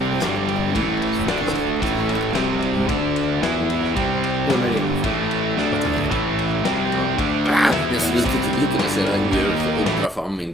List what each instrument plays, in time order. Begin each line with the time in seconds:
Already playing: fingered electric bass C2, overdriven electric guitar C3 G3 C4, tonewheel organ C4 G4 C5
0.22 fingered electric bass G1, overdriven electric guitar G2 D3 G3, tonewheel organ D4 G4 D5, snare, ride
0.48 ride
0.75 fingered electric bass A1, overdriven electric guitar A2 E3 A3, tonewheel organ E4 A4 C#5, kick, ride
1.02 ride
1.28 fingered electric bass D2, overdriven electric guitar D3 A3 D4, tonewheel organ D4 A4 D5, snare, ride
1.55 ride
1.82 fingered electric bass A1, overdriven electric guitar A2 E3 A3, tonewheel organ E4 A4 C#5, kick, ride
1.96 snare
2.09 ride
2.35 fingered electric bass C2, overdriven electric guitar C3 G3 C4, tonewheel organ C4 G4 C5, snare, ride
2.62 ride
2.89 fingered electric bass D2, overdriven electric guitar D3 A3 D4, tonewheel organ D4 A4 D5, kick, ride
3.16 ride
3.42 fingered electric bass E2, overdriven electric guitar E3 B3 E4, tonewheel organ B3 E4 B4, snare, ride
3.70 ride
3.84 snare
3.96 fingered electric bass C2, overdriven electric guitar C3 G3 C4, tonewheel organ C4 G4 C5, kick, ride
4.24 ride
4.49 fingered electric bass G1, overdriven electric guitar G2 D3 G3, tonewheel organ D4 G4 D5, snare, ride
4.77 ride
5.02 fingered electric bass A1, overdriven electric guitar A2 E3 A3, tonewheel organ E4 A4 C#5, kick, ride
5.31 ride
5.56 fingered electric bass D2, overdriven electric guitar D3 A3 D4, tonewheel organ D4 A4 D5, snare
5.71 high tom
5.85 mid tom
5.98 floor tom
6.11 fingered electric bass A1, overdriven electric guitar A2 E3 A3, tonewheel organ E4 A4 C#5, kick, ride
6.39 ride
6.64 fingered electric bass C2, overdriven electric guitar C3 G3 C4, tonewheel organ C4 G4 C5, snare, ride
6.92 ride
7.17 fingered electric bass D2, overdriven electric guitar D3 A3 D4, tonewheel organ D4 A4 D5, kick, ride
7.45 ride
7.70 fingered electric bass E2, overdriven electric guitar E3 B3 E4, tonewheel organ B3 E4 B4, snare, ride
7.99 ride
8.24 fingered electric bass C2, overdriven electric guitar C3 G3 C4, tonewheel organ C4 G4 C5, kick, ride
8.40 snare
8.53 ride
8.78 fingered electric bass G1, overdriven electric guitar G2 D3 G3, tonewheel organ D4 G4 D5, snare, ride
9.06 ride
9.32 fingered electric bass D#2, overdriven electric guitar D#3 A#3 D#4, tonewheel organ D#4 A#4 D#5, kick, ride
9.60 ride
9.85 fingered electric bass A1, overdriven electric guitar A2 E3 A3, tonewheel organ E4 A4 C#5, snare, ride